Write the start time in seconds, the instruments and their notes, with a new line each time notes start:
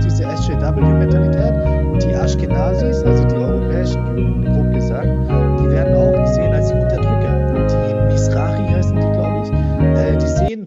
Already playing: fingered electric bass G#1, clean electric guitar G#2 C4 D#4 G#4, synth keys C4 D#4 G#4 D#5
0.25 clean electric guitar G#4
0.39 fingered electric bass A#1
0.53 fingered electric bass C#2, clean electric guitar D#4
0.67 fingered electric bass D2
0.79 fingered electric bass D#2, clean electric guitar D#3 A#4, synth keys C#4 F#4 A#4, soft synth lead A#4
0.83 synth keys D#5
1.09 fingered electric bass D#2, clean electric guitar C#4, soft synth lead C#5
1.37 fingered electric bass C#2, clean electric guitar D#4, soft synth lead D#5
1.65 fingered electric bass C#2, clean electric guitar A#4, soft synth lead D#5
1.93 fingered electric bass A#1, clean electric guitar F#3, soft synth lead C#5
2.22 fingered electric bass C#2, clean electric guitar D#4
2.38 soft synth lead C#5
2.50 fingered electric bass A#1, clean electric guitar A#4
2.78 fingered electric bass C#2, clean electric guitar D#4, soft synth lead A#4
3.04 fingered electric bass B1, clean electric guitar B2 A#4, synth keys B3 F#4 A#4
3.09 synth keys D#5
3.35 clean electric guitar B3
3.47 fingered electric bass B1
3.62 clean electric guitar D#4
3.91 clean electric guitar A#4
4.17 fingered electric bass A#1, clean electric guitar F#3
4.45 fingered electric bass B1, clean electric guitar D#4
4.74 clean electric guitar A#4
5.02 fingered electric bass C2, clean electric guitar D#4
5.28 fingered electric bass C#2, clean electric guitar C#3 G#4, synth keys B3 F#4 G#4
5.33 soft synth lead B4, synth keys C#5
5.60 fingered electric bass C#2, soft synth lead C#5
5.86 fingered electric bass B1, clean electric guitar F#4
6.14 fingered electric bass B1, clean electric guitar G#4, soft synth lead D#5
6.42 fingered electric bass G#1, clean electric guitar F#3
6.70 fingered electric bass B1, clean electric guitar F#4
6.86 soft synth lead D#5
6.98 fingered electric bass G#1, clean electric guitar G#4
7.02 soft synth lead C#5
7.27 fingered electric bass C#2, clean electric guitar F#4, soft synth lead C5
7.52 clean electric guitar G#2, synth keys C4 D#4 G#4
7.56 fingered electric bass G#1, clean electric guitar G#4, synth keys D#5
7.83 clean electric guitar C4
7.99 fingered electric bass G#1
8.11 clean electric guitar D#4
8.38 clean electric guitar G#4
8.68 fingered electric bass F#1, clean electric guitar G#3
8.94 fingered electric bass G#1, synth keys C4 D#4 G#4 D#5, clean electric guitar D#4
9.24 clean electric guitar G#4
9.52 fingered electric bass D2, clean electric guitar D#4
9.78 fingered electric bass D#2, clean electric guitar D#3 A#4, synth keys C#4 F#4 A#4, soft synth lead C#5
9.83 synth keys D#5
10.08 fingered electric bass D#2, clean electric guitar C#4, soft synth lead D#5
10.36 fingered electric bass C#2, clean electric guitar D#4, soft synth lead F5